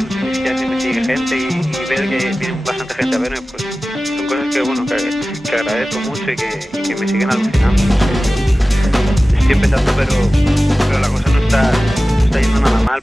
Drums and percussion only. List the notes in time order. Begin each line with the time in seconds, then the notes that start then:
0.11 shaker
0.34 shaker
0.46 shaker
0.57 shaker
0.80 shaker
0.93 shaker
1.04 shaker
1.16 shaker
1.27 shaker
1.39 shaker
1.50 shaker
1.62 shaker
1.73 shaker
1.86 shaker
1.97 shaker
2.20 shaker
2.32 shaker
2.43 shaker
2.66 shaker
2.78 shaker
2.89 shaker
3.02 shaker
3.12 shaker
3.25 shaker
3.36 shaker
3.48 shaker
3.59 shaker
3.71 shaker
3.82 shaker
4.05 shaker
4.18 shaker
4.29 shaker
4.52 shaker
4.65 shaker
4.75 shaker
4.88 shaker
4.99 shaker
5.11 shaker
5.22 shaker
5.34 shaker
5.45 shaker
5.58 shaker
5.68 shaker
5.92 shaker
6.04 shaker
6.15 shaker
6.38 shaker
6.50 shaker
6.61 shaker
6.74 shaker
6.84 shaker
6.97 shaker
7.08 shaker
7.20 shaker
7.31 shaker
7.43 shaker
7.54 kick, closed hi-hat, high bongo, shaker
7.67 high conga
7.78 closed hi-hat, ride, high conga, shaker
7.90 snare, shaker
8.01 snare, clap, closed hi-hat, high bongo, shaker
8.14 snare
8.24 closed hi-hat, ride, high conga, shaker
8.36 closed hi-hat, high bongo, high conga, shaker
8.47 kick, closed hi-hat, shaker
8.60 snare, shaker
8.70 closed hi-hat, ride, shaker
8.83 high bongo, low conga, shaker
8.94 snare, clap, closed hi-hat, shaker
9.06 low conga, shaker
9.17 kick, closed hi-hat, ride, high bongo, shaker
9.30 kick, shaker
9.40 kick, closed hi-hat, shaker
9.53 closed hi-hat, high conga, low conga
9.64 kick, closed hi-hat, ride, high bongo, high conga, shaker
9.76 snare, shaker
9.87 snare, clap, closed hi-hat, shaker
10.00 snare, high bongo
10.10 closed hi-hat, ride, high conga, shaker
10.22 high conga, shaker
10.34 kick, closed hi-hat, shaker
10.46 snare, high bongo, shaker
10.57 closed hi-hat, ride, shaker
10.69 snare, shaker
10.80 snare, clap, closed hi-hat, high bongo, shaker
10.92 snare, shaker
11.03 closed hi-hat, ride, shaker
11.16 closed hi-hat, shaker
11.26 kick, closed hi-hat, high bongo, shaker
11.39 high conga
11.50 closed hi-hat, ride, high conga, shaker
11.62 snare, high bongo, shaker
11.73 snare, clap, closed hi-hat, shaker
11.86 snare
11.96 closed hi-hat, ride, high conga, shaker
12.09 closed hi-hat, high bongo, high conga, shaker
12.18 kick, closed hi-hat, shaker
12.31 snare, shaker
12.43 closed hi-hat, ride, high bongo, shaker
12.55 low conga, shaker
12.65 snare, clap, closed hi-hat, shaker
12.79 low conga, shaker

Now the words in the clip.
no sé ni siquiera si me sigue gente y, y ver que viene bastante gente a verme, pues son cosas que, bueno, que, que agradezco mucho y que, y que me siguen alucinando, no sé, yo estoy empezando, pero, pero la cosa no está, no está yendo nada mal